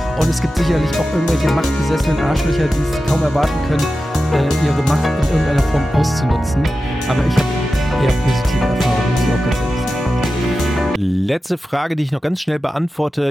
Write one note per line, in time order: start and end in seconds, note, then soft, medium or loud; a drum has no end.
0.00 0.14 B1 medium
0.00 0.58 B2 medium
0.00 0.58 F#3 medium
0.00 0.58 B3 medium
0.00 0.57 D#4 medium
0.00 0.58 F#4 medium
0.00 0.59 D#5 medium
0.21 0.50 B1 medium
0.21 closed hi-hat medium
0.56 1.15 C#2 medium
0.56 1.60 C#3 medium
0.56 1.34 G#3 medium
0.56 0.93 C#4 medium
0.56 1.34 D#4 medium
0.56 1.34 F4 medium
0.56 1.34 C#5 medium
0.56 kick medium
0.56 closed hi-hat medium
0.93 1.36 D#4 medium
0.93 closed hi-hat medium
1.27 1.57 C#2 medium
1.27 closed hi-hat medium
1.40 1.46 D#4 medium
1.46 2.08 G#3 medium
1.46 1.97 C#4 medium
1.46 2.08 D#4 medium
1.46 2.08 F4 medium
1.46 2.09 A#4 medium
1.64 1.93 C#2 medium
1.64 closed hi-hat medium
2.00 2.29 C#2 medium
2.00 2.38 D#4 medium
2.00 kick medium
2.00 closed hi-hat medium
2.17 3.42 G#3 medium
2.17 3.42 D#4 medium
2.17 3.42 F4 medium
2.17 3.42 C#5 medium
2.35 2.65 C#2 loud
2.35 2.92 F4 medium
2.35 kick medium
2.35 closed hi-hat medium
2.72 3.01 C#2 medium
2.72 kick medium
2.72 closed hi-hat medium
2.93 3.46 D#4 medium
3.07 3.36 C#2 medium
3.07 closed hi-hat medium
3.43 4.02 D#2 medium
3.43 4.47 A#2 medium
3.43 4.21 A#3 medium
3.43 4.21 D#4 medium
3.43 4.21 F#4 medium
3.43 4.21 C#5 medium
3.43 kick medium
3.43 closed hi-hat medium
3.47 3.78 C#4 medium
3.79 5.91 F#4 medium
3.79 closed hi-hat medium
4.14 4.44 D#2 medium
4.14 closed hi-hat medium
4.32 4.94 A#3 medium
4.32 4.95 D#4 medium
4.32 4.95 F#4 medium
4.32 4.95 G#4 medium
4.50 4.80 D#2 medium
4.50 closed hi-hat medium
4.87 5.16 D#2 medium
4.87 closed hi-hat medium
5.03 6.28 A#3 medium
5.03 6.28 D#4 medium
5.03 6.28 F#4 medium
5.03 6.29 C#5 medium
5.22 5.52 D#2 medium
5.22 kick medium
5.22 closed hi-hat medium
5.58 5.87 D#2 medium
5.58 5.75 F5 medium
5.58 kick medium
5.58 closed hi-hat medium
5.76 5.92 F#5 medium
5.93 6.23 D#2 medium
5.93 6.27 G#5 medium
5.93 high tom soft
6.29 6.59 A#1 medium
6.29 6.63 A#5 medium
6.29 mid tom medium
6.48 floor tom medium
6.65 6.95 B1 medium
6.65 7.01 B2 medium
6.65 7.01 F#3 medium
6.65 10.96 F#3 medium
6.65 7.01 B3 medium
6.65 7.28 B3 medium
6.65 7.01 D4 medium
6.65 7.28 D4 medium
6.65 6.99 F#4 medium
6.65 7.28 F#4 medium
6.65 7.34 G#4 medium
6.65 10.96 D5 medium
6.65 7.28 D5 medium
6.65 10.96 B5 medium
6.65 10.96 D6 medium
6.65 kick medium
6.65 crash medium
7.00 7.36 B3 soft
7.00 7.37 D4 soft
7.00 7.37 F#4 soft
7.00 closed hi-hat medium
7.18 7.33 B1 medium
7.36 7.66 B1 loud
7.36 7.72 F#3 medium
7.36 7.83 B3 medium
7.36 7.73 B3 medium
7.36 7.83 D4 medium
7.36 7.72 D4 medium
7.36 7.84 F#4 medium
7.36 7.71 F#4 medium
7.36 7.84 D5 medium
7.36 snare loud
7.36 closed hi-hat medium
7.72 8.02 D2 medium
7.72 8.08 B3 soft
7.72 8.08 D4 soft
7.72 8.85 D4 medium
7.72 8.08 F#4 soft
7.72 kick medium
7.72 closed hi-hat medium
7.91 8.53 B3 medium
7.91 8.53 D4 medium
7.91 8.53 F#4 medium
7.91 8.54 B4 medium
8.08 8.38 B1 medium
8.08 8.44 B2 medium
8.08 8.44 F#3 medium
8.08 8.44 B3 medium
8.08 8.44 D4 medium
8.08 8.43 F#4 medium
8.08 kick medium
8.08 closed hi-hat medium
8.26 snare soft
8.44 8.74 B1 loud
8.44 8.80 B3 soft
8.44 8.80 D4 soft
8.44 8.80 F#4 medium
8.44 kick medium
8.44 closed hi-hat medium
8.61 8.93 B3 medium
8.61 8.93 D4 medium
8.61 8.93 F#4 medium
8.61 8.93 D5 medium
8.80 9.10 B1 loud
8.80 9.16 F#3 medium
8.80 9.16 B3 medium
8.80 9.15 D4 medium
8.80 9.14 F#4 medium
8.80 9.54 F#4 medium
8.80 snare medium
8.80 closed hi-hat medium
8.97 9.44 B3 medium
8.97 9.45 D4 medium
8.97 9.45 F#4 medium
8.97 9.45 D5 medium
9.15 9.45 A#1 medium
9.15 9.51 B3 soft
9.15 9.51 D4 soft
9.15 9.51 F#4 medium
9.15 closed hi-hat medium
9.51 9.81 B1 loud
9.51 9.87 B2 medium
9.51 9.88 F#3 medium
9.51 9.88 B3 medium
9.51 10.14 B3 medium
9.51 9.87 D4 medium
9.51 10.14 D4 medium
9.51 9.86 F#4 medium
9.51 10.14 F#4 medium
9.51 10.26 F#4 medium
9.51 10.15 B4 medium
9.51 kick loud
9.51 closed hi-hat medium
9.87 10.22 B3 soft
9.87 10.23 D4 soft
9.87 10.23 F#4 medium
9.87 closed hi-hat medium
10.05 10.20 B1 medium
10.23 10.53 B1 medium
10.23 10.59 F#3 medium
10.23 10.71 F#3 medium
10.23 10.59 B3 medium
10.23 10.70 B3 medium
10.23 10.70 D4 medium
10.23 10.58 D4 medium
10.23 10.96 F4 medium
10.23 10.57 F#4 medium
10.23 10.70 G#4 medium
10.23 snare loud
10.23 closed hi-hat medium
10.59 10.88 D2 medium
10.59 10.94 B3 soft
10.59 10.94 D4 medium
10.59 10.94 F#4 medium
10.59 closed hi-hat medium
10.76 10.96 B3 medium
10.76 10.96 D4 medium
10.76 10.96 F#4 medium
10.76 10.96 D5 medium